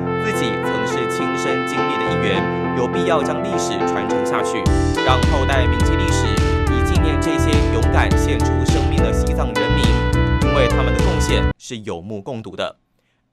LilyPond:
<<
  \new Staff \with { instrumentName = "Trumpet" } { \time 4/4 \key e \phrygian \tempo 4 = 104 a'4 b'8 a'2~ a'8~ | a'2. r4 | r8 b'4 b'4~ b'16 a'8. g'8 | e'2 r2 |
r8 b'4 b'8 d''8 c''8 b'4 | }
  \new Staff \with { instrumentName = "Grand piano" } { \time 4/4 \key e \phrygian << { r1 | r4. d''16 e''16 f''8 g''8 a''8 c'''8 | r1 | r2 r8 a''8 g''8 e''8 |
r1 | } \\ { <c' f' a'>8 <c' f' b'>8 <c' f' a'>8 <c' f' a'>8 <c' f' a'>8 <c' f' a'>8 <c' f' a'>8 <c' f' c''>8 | <c' f' a'>8 <c' f' a'>8 <c' f' a'>8 <c' f' a'>8 <c' f' a'>8 <c' f' a'>8 <c' f' b'>8 <c' f' a'>8 | <d' e' g'>8 <d' e' a'>8 <d' e' g'>8 <d' e' a'>8 <d' e' a'>8 <d' e' g'>8 <d' e' a'>8 <d' e' g'>8 | <d' e' g'>8 <d' e' g'>8 <d' e' a'>8 <d' e' g'>8 <d' e' a'>8 <d' e' g'>8 <d' e' g'>8 <b d' a'>8~ |
<b d' a'>8 <b d' a'>8 <b d' a'>8 <b d' e'>8 <b d' a'>8 <b d' a'>8 <b d' a'>8 <b d' a'>8 | } >> }
  \new Staff \with { instrumentName = "Grand piano" } { \clef bass \time 4/4 \key e \phrygian <f,, f,>2.~ <f,, f,>8 <f,, f,>8~ | <f,, f,>2.~ <f,, f,>8 r8 | e4. r2 r8 | e4. r2 b,8~ |
b,4 r2 r8 b,8 | }
  \new Staff \with { instrumentName = "Fingered electric bass" } { \clef bass \time 4/4 \key e \phrygian r1 | r1 | e,,8 r16 e,,16 e,,8 e,,8 e,,8 e,,8 e,,8 e,,8 | e,,8 r16 e,,16 e,,8 e,,8 e,,8 e,,8 e,,8 b,,8~ |
b,,8 r16 b,,16 b,,8 b,,8 b,,8 b,,8 b,,8 b,,8 | }
  \new DrumStaff \with { instrumentName = "Drums" } \drummode { \time 4/4 r4 r4 r4 r4 | r4 r4 r4 r4 | <cymc hh bd>8 hh8 <hh bd sn>8 <hh tomfh>16 tomfh16 <hh bd>8 hh8 <hh bd sn>16 tomfh16 hh16 tomfh16 | <hh bd>8 hh8 <hh bd sn>8 <hh tomfh>16 tomfh16 <hh bd>8 hh8 <hh bd sn>16 tomfh16 <hh bd>16 tomfh16 |
hh8 hh8 <hh bd sn>8 <hh tomfh>16 tomfh16 <hh bd>8 hh8 <hh bd sn>16 tomfh16 hh16 tomfh16 | }
>>